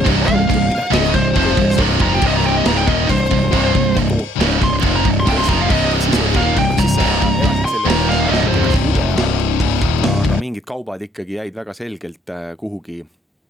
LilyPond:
<<
  \new Staff \with { instrumentName = "Lead electric guitar" } { \time 4/4 \key c \minor \tempo 4 = 138 r8 f''4. ees''8 c''8 c''4 | r8 bes''16 g''16 ees''16 bes''16 g''16 ees''16 bes''16 g''16 ees''8 c''4~ | c''4 r4. c'''16 r8 bes''16 r16 c'''16 | g''16 c'''16 bes''16 f''16 ees''8 r4 f''8 g''8 bes''8~ |
bes''4. c'''8 bes''8 f''8 ees''8 c''8 | r1 | }
  \new Staff \with { instrumentName = "Distorted electric guitar" } { \clef bass \time 4/4 \key c \minor <c, g, c>8 <c, g,>8 <c, g,>8 r8 <des, aes, des>8 <c, g,>8 <f, c f>8 <c, g,>8 | <c, g, c>8 <f, c f>8 <c, g, c>4 <des, aes, des>8 <ees, bes, ees>8 <c, g,>8 <c, g,>8 | <c, g, c>8 <c, g,>8 <c, g,>8 r8 <des, aes, des>8 <c, g,>8 <f, c f>8 <c, g,>8 | <c, g, c>8 <f, c f>8 <c, g, c>4 <des, aes, des>8 <ees, bes, ees>8 <c, g,>8 <c, g,>8 |
<c, g, c>8 <c, g,>8 <c, g,>8 r8 <ees, bes, ees>4 <c, g, c>4 | <c, g, c>8 <f, c f>8 <c, g, c>4 <des, aes, des>8 <ees, bes, ees>8 <c, g,>8 <c, g,>8 | }
  \new Staff \with { instrumentName = "Distorted electric guitar" } { \clef bass \time 4/4 \key c \minor <c, g, c>8 <c, g,>8 <c, g,>8 r8 <des, aes, des>8 <c, g,>8 <f, c f>8 <c, g,>8 | <c, g, c>8 <f, c f>8 <c, g, c>4 <des, aes, des>8 <ees, bes, ees>8 <c, g,>8 <c, g,>8 | <c, g, c>8 <c, g,>8 <c, g,>8 r8 <des, aes, des>8 <c, g,>8 <f, c f>8 <c, g,>8 | <c, g, c>8 <f, c f>8 <c, g, c>4 <des, aes, des>8 <ees, bes, ees>8 <c, g,>8 <c, g,>8 |
<c, g, c>8 <c, g,>8 <c, g,>8 r8 <ees, bes, ees>4 <c, g, c>4 | r1 | }
  \new Staff \with { instrumentName = "Picked electric bass" } { \clef bass \time 4/4 \key c \minor c,,8 c,,8 c,,8 r8 des,,8 c,,8 f,,8 c,,8 | c,,8 f,,8 c,,4 des,,8 ees,,8 c,,8 c,,8 | c,,8 c,,8 c,,8 r8 des,,8 c,,8 f,,8 c,,8 | c,,8 f,,8 c,,4 des,,8 ees,,8 c,,8 c,,8 |
c,,8 c,,8 c,,8 r8 ees,,4 c,,4 | c,,8 f,,8 c,,4 des,,8 ees,,8 c,,8 c,,8 | }
  \new DrumStaff \with { instrumentName = "Drums" } \drummode { \time 4/4 <cymc bd>8 <cymc bd>8 <cymc bd>8 cymc8 <cymc sn>8 <cymc bd sn>8 <cymc bd>8 <cymc bd>8 | <cymc bd>8 <cymc bd>8 <cymc bd>8 cymc8 <cymc sn>8 <cymc bd>8 <cymc bd sn>8 <cymc bd>8 | <cymc bd>8 <cymc bd>8 <cymc bd>8 cymc8 <cymc sn>8 <cymc bd sn>8 <cymc bd>8 <cymc bd>8 | <cymc bd>8 <cymc bd>8 <cymc bd>8 cymc8 <cymc sn>8 <cymc bd>8 <cymc bd sn>8 <cymc bd>8 |
<cymc bd>8 <cymc bd>8 <cymc bd>8 cymc8 <cymc sn>8 <cymc sn>8 sn16 tommh16 toml16 tomfh16 | <cymc bd>8 <cymc bd>8 <cymc sn>8 cymc8 <cymc bd>8 <cymc bd>8 <cymc sn>16 sn16 <cymc bd>8 | }
>>